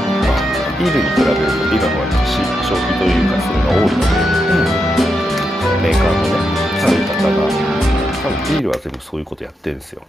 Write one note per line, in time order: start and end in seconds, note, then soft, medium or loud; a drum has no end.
0.00 0.21 G3 medium
0.00 0.22 A#3 medium
0.00 0.24 D4 medium
0.00 0.23 G4 medium
0.00 0.24 D5 medium
0.00 2.09 G5 medium
0.00 0.22 A5 medium
0.00 0.22 A#5 medium
0.07 0.19 G3 medium
0.22 0.59 C2 medium
0.22 0.86 C3 medium
0.22 0.84 D#3 medium
0.22 0.56 G3 medium
0.22 2.10 D#4 medium
0.22 0.54 D#4 medium
0.22 0.53 G4 medium
0.22 0.28 D#5 medium
0.22 2.11 C6 medium
0.22 kick loud
0.22 closed hi-hat medium
0.28 0.36 F5 medium
0.37 0.55 D#5 medium
0.54 0.85 G3 medium
0.54 0.86 D#4 medium
0.54 0.87 G4 medium
0.54 0.63 D5 medium
0.54 closed hi-hat medium
0.69 1.06 C2 medium
0.85 1.18 D#3 medium
0.85 1.18 G3 medium
0.85 1.17 D#4 medium
0.85 1.15 G4 medium
0.85 1.18 D#5 medium
0.85 closed hi-hat medium
1.16 1.54 C2 medium
1.16 1.82 C3 medium
1.16 1.47 D#3 medium
1.16 1.48 G3 medium
1.16 1.50 D#4 medium
1.16 1.51 G4 medium
1.16 1.82 F5 medium
1.16 snare loud
1.16 closed hi-hat medium
1.48 2.10 D#3 medium
1.48 2.11 G3 medium
1.48 2.11 D#4 medium
1.48 2.12 G4 medium
1.48 closed hi-hat medium
1.64 1.89 D#2 medium
1.80 1.91 D#5 medium
1.80 closed hi-hat medium
1.96 2.08 C2 medium
2.11 2.49 B1 medium
2.11 2.75 B2 medium
2.11 2.73 F#3 medium
2.11 2.45 B3 medium
2.11 2.44 D4 medium
2.11 2.42 F#4 medium
2.11 4.00 D5 medium
2.11 3.36 D5 medium
2.11 4.00 F#5 medium
2.11 4.01 B5 medium
2.11 kick loud
2.11 closed hi-hat medium
2.43 2.75 B3 medium
2.43 2.76 D4 medium
2.43 2.77 F#4 medium
2.43 closed hi-hat medium
2.59 2.96 B1 medium
2.74 3.08 F#3 medium
2.74 3.07 B3 medium
2.74 3.06 D4 medium
2.74 3.05 F#4 medium
2.74 closed hi-hat medium
3.06 3.43 B1 medium
3.06 3.72 B2 medium
3.06 3.37 F#3 medium
3.06 3.38 B3 medium
3.06 3.39 D4 medium
3.06 3.40 F#4 medium
3.06 kick medium
3.06 snare medium
3.22 high tom medium
3.38 4.00 F#3 medium
3.38 4.01 B3 medium
3.38 4.01 D4 medium
3.38 4.02 F#4 medium
3.54 3.79 D2 medium
3.54 kick medium
3.70 3.80 E5 medium
3.70 floor tom medium
3.86 3.98 B2 medium
3.86 snare medium
4.01 4.65 E2 medium
4.01 4.38 E2 medium
4.01 4.65 B2 medium
4.01 4.35 E3 loud
4.01 4.35 G3 loud
4.01 4.33 B3 loud
4.01 8.59 G4 medium
4.01 4.32 G4 medium
4.01 5.90 E5 medium
4.01 4.66 F#5 loud
4.01 5.91 B5 medium
4.01 7.78 D6 medium
4.01 kick loud
4.01 crash loud
4.01 shaker medium
4.18 shaker soft
4.33 4.64 E3 medium
4.33 4.66 G3 medium
4.33 4.67 B3 medium
4.33 4.68 G4 medium
4.33 closed hi-hat medium
4.33 shaker soft
4.49 4.74 E2 medium
4.49 shaker soft
4.65 4.99 E3 medium
4.65 4.99 G3 medium
4.65 4.97 B3 medium
4.65 4.96 G4 medium
4.65 4.99 E5 medium
4.65 closed hi-hat medium
4.81 5.18 E2 medium
4.97 5.27 E3 medium
4.97 5.29 G3 medium
4.97 5.30 B3 medium
4.97 5.32 G4 medium
4.97 5.63 D5 medium
4.97 snare loud
4.97 closed hi-hat medium
4.97 shaker medium
5.28 5.41 D2 medium
5.28 5.62 E3 medium
5.28 5.61 G3 medium
5.28 5.60 B3 medium
5.28 5.59 G4 medium
5.28 closed hi-hat medium
5.60 5.85 F#2 medium
5.60 5.91 E3 medium
5.60 5.92 G3 medium
5.60 5.90 B3 medium
5.60 5.94 G4 medium
5.60 5.71 B4 medium
5.60 closed hi-hat medium
5.60 shaker soft
5.91 6.54 G2 medium
5.91 6.17 G2 medium
5.91 6.55 D3 medium
5.91 6.25 G3 loud
5.91 6.23 A#3 medium
5.91 6.23 D4 loud
5.91 6.22 G4 loud
5.91 7.15 D5 medium
5.91 7.80 A5 medium
5.91 7.80 A#5 medium
5.91 kick loud
5.91 closed hi-hat medium
5.91 shaker medium
6.08 shaker soft
6.22 6.53 G3 medium
6.22 6.54 A#3 medium
6.22 6.56 D4 medium
6.22 6.57 G4 medium
6.22 closed hi-hat medium
6.22 shaker soft
6.39 6.64 E2 medium
6.39 shaker soft
6.54 6.88 G3 medium
6.54 6.87 A#3 medium
6.54 6.87 D4 medium
6.54 6.84 G4 medium
6.54 closed hi-hat medium
6.72 6.95 G2 medium
6.85 7.16 G3 medium
6.85 7.17 A#3 medium
6.85 7.19 D4 medium
6.85 7.19 G4 medium
6.85 snare loud
6.85 closed hi-hat medium
6.85 shaker medium
7.17 7.52 G3 medium
7.17 7.31 G3 medium
7.17 7.51 A#3 medium
7.17 7.51 D4 medium
7.17 7.48 G4 medium
7.17 closed hi-hat medium
7.50 7.75 D2 medium
7.50 7.81 G3 medium
7.50 7.81 A#3 medium
7.50 7.84 D4 medium
7.50 7.79 G4 medium
7.50 closed hi-hat medium
7.50 shaker soft
7.81 8.18 C2 medium
7.81 8.44 C3 medium
7.81 8.43 D#3 loud
7.81 8.15 G3 loud
7.81 8.13 D#4 medium
7.81 8.11 G4 loud
7.81 8.59 D#5 medium
7.81 8.59 C6 medium
7.81 kick loud
7.81 closed hi-hat medium
7.81 shaker medium
7.98 shaker soft
8.13 8.44 G3 medium
8.13 8.45 D#4 medium
8.13 8.46 G4 medium
8.13 closed hi-hat medium
8.13 shaker soft
8.29 8.53 C2 medium
8.29 shaker soft
8.44 8.59 D#3 medium
8.44 8.59 G3 medium
8.44 8.59 D#4 medium
8.44 8.59 G4 medium
8.44 closed hi-hat medium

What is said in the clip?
まあ、そのビールに比べるとビールの方がし消費というかそれが多いのでうんうんうん。そのメーカーのね競い方が、多分ビールは全部そういうことやってるんですよ。